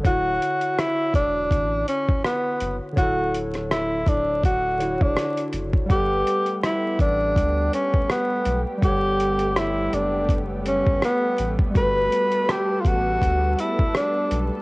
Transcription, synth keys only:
X:1
M:4/4
L:1/8
Q:"Swing 16ths" 1/4=82
K:Glyd
V:1 name="Synth keys"
[D,EFc]8 | [D,EAc]4- [D,EAc] [D,EFc]3 | [G,ABf]8 | [G,Acf]8 |
[G,FAB]8 |]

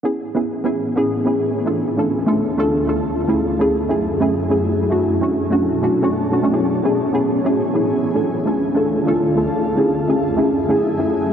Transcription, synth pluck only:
X:1
M:4/4
L:1/16
Q:"Swing 16ths" 1/4=148
K:A
V:1 name="Synth pluck"
[B,CEG]3 [B,CEG] z2 [B,CEG]3 [B,CEG]3 [B,CEG]4 | [A,D=FA]3 [A,DFA] z2 [A,DFA]3 [A,DFA]3 [A,DFA]4 | [A,CEG]3 [A,CEG] z2 [A,CEG]3 [A,CEG]3 [A,CEG]4 | [A,CDF]3 [A,CDF] z2 [A,CDF]3 [A,CDF]2 [A,CDF]3 [A,CDF] [A,CDF] |
[B,CEG]3 [B,CEG] z2 [B,CEG]3 [B,CEG]3 [B,CEG]4 | [A,D=FA]3 [A,DFA] z2 [A,DFA]3 [A,DFA]3 [A,DFA]4 | [A,CEG]3 [A,CEG] z2 [A,CEG]3 [A,CEG]3 [A,CEG]4 |]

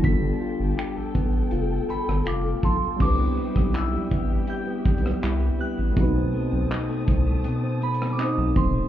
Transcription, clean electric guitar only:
X:1
M:4/4
L:1/16
Q:1/4=81
K:Gmix
V:1 name="Clean electric guitar"
G,2 F2 G A B,2 F2 A2 F2 A2 | [K:Bphr] z B, G, B, E G, B, G,2 B, G, B, E G, B, G, | B,, C A, C ^D A, C A, B,, C A, C D A, C A, |]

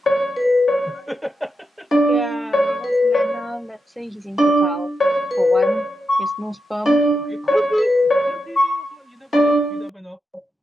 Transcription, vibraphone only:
X:1
M:4/4
L:1/16
Q:1/4=97
K:Bdor
V:1 name="Vibraphone"
z2 B z8 z D z3 | z2 B z8 z D z3 | z2 B z8 z D z3 | z2 B z8 z D z3 |]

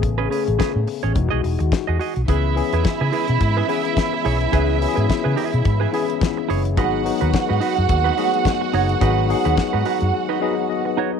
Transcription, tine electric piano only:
X:1
M:4/4
L:1/16
Q:"Swing 16ths" 1/4=107
K:C#m
V:1 name="Tine electric piano"
z16 | z16 | z8 z2 f2 e2 c2 | z16 |
z6 g2 f f d2 d B B2 |]
V:2 name="Tine electric piano"
[C,A,B,G]4 z4 [E,G,DF]6 z2 | [E,B,CG]2 [E,B,CG]6 z2 [E,B,CG]4 z2 | [E,B,CG]2 [E,B,CFG]6 z2 [E,B,CG]4 z2 | [F,B,DG]2 [F,B,DF]6 z2 [F,A,B,DG]4 z2 |
[F,B,DG]2 [F,B,DG]6 z2 [F,B,DG]4 z2 |]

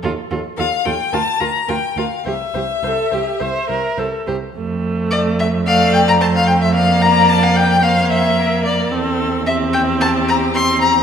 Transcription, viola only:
X:1
M:4/4
L:1/8
Q:1/4=110
K:F
V:1 name="Viola"
F F F F F F F F | G G A G c B A G | A,4 A,2 A,2 | B,4 B,4 |
C2 C4 C2 |]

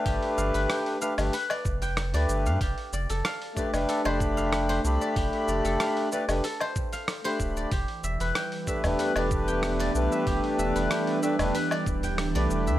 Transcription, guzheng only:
X:1
M:4/4
L:1/16
Q:1/4=94
K:Flyd
V:1 name="Guzheng"
G z f B g z f2 B d2 g z d z f | G z d A f z d2 A c2 f z c z d | G z d A f z d2 A c2 f z c z d | G z e B g z e2 B d2 g z d z e |
G z e B g z e2 B d2 g z d z e |]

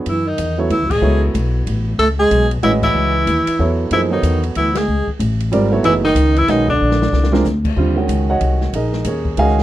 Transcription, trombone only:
X:1
M:3/4
L:1/8
Q:"Swing" 1/4=187
K:F#dor
V:1 name="Trombone" clef=bass
E, D,2 z E, G,- | G, z4 z | A, G,2 z E, E,- | E,4- E, z |
E, D,2 z E, G,- | G, z4 z | E, D,2 E, D, =D,- | =D,4 z2 |
[K:Ebdor] z6 | z6 |]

